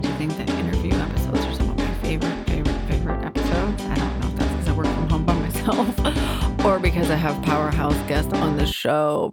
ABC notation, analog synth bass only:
X:1
M:4/4
L:1/16
Q:"Swing" 1/4=137
K:C
V:1 name="Analog synth bass" clef=bass
C,,2 z C,, E,,2 E,,2 G,,,2 C,2 C,,2 F,,,2 | F,,,2 G,,,2 z E,,, E,,,2 F,,,2 G,,,2 A,,, z A,,, _A,,, | G,,,2 z G,,, B,,,2 B,,,2 D,,2 G,,2 G,,,2 _A,,,2 | G,,,2 A,,,2 z B,,, B,,,2 G,,,2 A,,,2 B,,, z C,, _D,, |
C,,2 z C,, E,,2 E,,2 G,,2 C,2 C,,2 G,,,2 |]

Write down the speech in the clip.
to think that interview episodes are some of my favorite, favorite, favorite episodes. I don't know if that's because I work from home by myself or because I have powerhouse guests on the show.